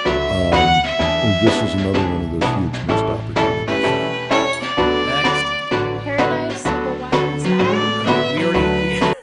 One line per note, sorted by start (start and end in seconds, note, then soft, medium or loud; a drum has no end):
0.05 0.45 C#2 medium
0.05 0.28 D3 medium
0.05 0.28 F#3 medium
0.05 0.28 B3 medium
0.05 0.28 F#4 medium
0.05 0.28 B4 medium
0.05 0.53 E5 loud
0.05 brush sweep soft
0.05 snare soft
0.52 0.92 D2 medium
0.52 0.64 D3 medium
0.52 0.64 F#3 medium
0.52 0.64 B3 medium
0.52 0.64 F#4 medium
0.52 0.65 B4 medium
0.52 0.82 F#5 loud
0.52 snare medium
0.52 hi-hat pedal medium
0.84 2.22 E5 loud
0.84 snare soft
0.99 1.37 E2 medium
0.99 1.22 E3 medium
0.99 1.22 B3 medium
0.99 1.22 D4 medium
0.99 1.23 G#4 medium
0.99 brush sweep soft
0.99 snare soft
1.46 1.87 D2 medium
1.46 1.59 E3 medium
1.46 1.75 G#3 medium
1.46 1.59 B3 medium
1.46 1.75 B3 medium
1.46 1.59 D4 medium
1.46 1.75 D4 medium
1.46 1.76 E4 medium
1.46 1.59 G#4 medium
1.46 snare medium
1.46 hi-hat pedal medium
1.78 snare soft
1.94 2.35 C#2 medium
1.94 2.17 E3 medium
1.94 2.17 B3 medium
1.94 2.17 D4 medium
1.94 2.17 G#4 medium
1.94 brush sweep soft
1.94 snare soft
2.41 2.82 B1 medium
2.41 2.53 E3 medium
2.41 2.54 B3 medium
2.41 2.54 D4 medium
2.41 2.54 G#4 medium
2.41 snare medium
2.41 hi-hat pedal medium
2.73 snare soft
2.88 3.64 A1 medium
2.88 3.11 E3 medium
2.88 3.11 G3 medium
2.88 3.12 C#4 medium
2.88 3.12 E4 medium
2.88 3.12 A4 medium
2.88 brush sweep soft
2.88 snare soft
3.36 3.48 E3 medium
3.36 3.48 G3 medium
3.36 3.48 C#4 medium
3.36 3.48 E4 medium
3.36 3.65 A4 medium
3.36 3.48 A4 medium
3.36 snare medium
3.36 hi-hat pedal medium
3.67 4.27 A3 medium
3.67 4.27 C#4 medium
3.67 4.27 E4 medium
3.67 4.27 G4 medium
3.67 4.26 B4 loud
3.67 snare soft
3.83 4.59 E1 medium
3.83 4.06 E3 medium
3.83 4.06 G3 soft
3.83 4.06 C#4 medium
3.83 4.06 E4 medium
3.83 4.06 A4 medium
3.83 brush sweep soft
3.83 snare soft
4.31 4.42 E3 medium
4.31 4.43 G3 medium
4.31 4.42 C#4 medium
4.31 4.43 E4 medium
4.31 4.43 A4 medium
4.31 4.60 C#5 medium
4.31 snare medium
4.31 hi-hat pedal medium
4.62 6.15 D5 loud
4.62 snare soft
4.77 5.53 D2 medium
4.77 5.00 D3 medium
4.77 5.00 F#3 medium
4.77 5.05 B3 medium
4.77 5.00 B3 medium
4.77 5.05 D4 medium
4.77 5.06 F#4 medium
4.77 5.00 F#4 medium
4.77 5.06 A4 medium
4.77 5.01 B4 medium
4.77 brush sweep soft
4.77 snare soft
5.24 5.36 D3 medium
5.24 5.36 F#3 medium
5.24 5.36 B3 medium
5.24 5.36 F#4 medium
5.24 5.37 B4 medium
5.24 snare medium
5.24 hi-hat pedal medium
5.71 6.47 A1 medium
5.71 5.94 D3 medium
5.71 5.94 F#3 soft
5.71 5.94 B3 soft
5.71 5.94 F#4 medium
5.71 5.95 B4 medium
5.71 brush sweep soft
5.71 snare soft
6.18 6.31 D3 medium
6.18 6.31 F#3 medium
6.18 6.47 B3 medium
6.18 6.31 B3 medium
6.18 6.47 D4 medium
6.18 6.47 F#4 medium
6.18 6.31 F#4 medium
6.18 6.31 B4 medium
6.18 6.47 B4 medium
6.18 snare medium
6.18 hi-hat pedal soft
6.49 snare soft
6.65 7.41 D2 medium
6.65 6.88 D3 soft
6.65 6.88 F#3 medium
6.65 6.88 B3 medium
6.65 6.94 B3 medium
6.65 6.94 D4 soft
6.65 6.88 F#4 medium
6.65 6.95 F#4 soft
6.65 6.95 A4 medium
6.65 6.88 B4 medium
6.65 brush sweep soft
6.65 snare soft
7.12 7.25 D3 medium
7.12 7.43 D3 medium
7.12 7.25 F#3 medium
7.12 7.25 B3 medium
7.12 7.25 F#4 medium
7.12 7.42 A4 medium
7.12 7.25 B4 medium
7.12 snare medium
7.12 hi-hat pedal medium
7.43 7.59 F#3 medium
7.43 7.60 B4 medium
7.43 snare soft
7.59 8.35 A1 medium
7.59 7.83 D3 medium
7.59 7.83 F#3 soft
7.59 8.05 A3 medium
7.59 7.83 B3 soft
7.59 7.83 F#4 medium
7.59 7.83 B4 medium
7.59 8.05 D5 medium
7.59 brush sweep soft
7.59 snare soft
8.05 8.19 D3 medium
8.05 8.19 F#3 medium
8.05 8.37 B3 medium
8.05 8.20 B3 medium
8.05 8.20 F#4 medium
8.05 8.20 B4 medium
8.05 8.39 E5 loud
8.05 snare medium
8.05 hi-hat pedal medium
8.37 9.13 F#3 medium
8.37 9.13 B4 loud
8.37 snare soft
8.54 9.13 D2 medium
8.54 8.77 D3 medium
8.54 8.77 F#3 medium
8.54 8.77 A3 medium
8.54 8.77 D4 medium
8.54 8.77 F#4 medium
8.54 8.77 B4 medium
8.54 brush sweep soft
8.54 snare soft
9.01 9.13 D3 medium
9.01 9.13 F#3 medium
9.01 9.13 A3 medium
9.01 9.13 D4 medium
9.01 9.13 F#4 medium
9.01 9.13 B4 medium
9.01 snare medium
9.01 hi-hat pedal medium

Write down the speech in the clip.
Um, this is another one of those huge missed opportunities. Yep. next Paradise Hawaiian style. okay we already we